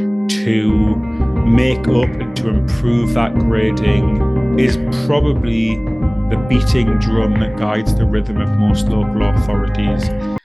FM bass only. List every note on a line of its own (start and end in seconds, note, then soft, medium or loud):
0.69 1.10 C2 loud
1.20 1.41 C2 medium
1.53 2.04 C2 medium
2.02 2.14 G1 loud
2.53 3.04 C2 medium
3.02 3.25 G1 loud
3.36 3.77 C2 medium
3.87 4.07 C2 medium
4.20 4.70 C2 medium
4.69 4.80 G1 loud
5.20 5.70 C2 medium
5.68 5.91 G1 loud
6.02 6.43 G#1 loud
6.53 6.74 G#1 medium
6.86 7.37 G#1 loud
7.36 7.47 D#1 medium
7.87 8.37 G#1 medium
8.35 8.58 G#2 loud
8.69 9.10 G#1 medium
9.20 9.41 G#1 medium
9.53 10.04 G#1 medium
10.02 10.14 D#1 loud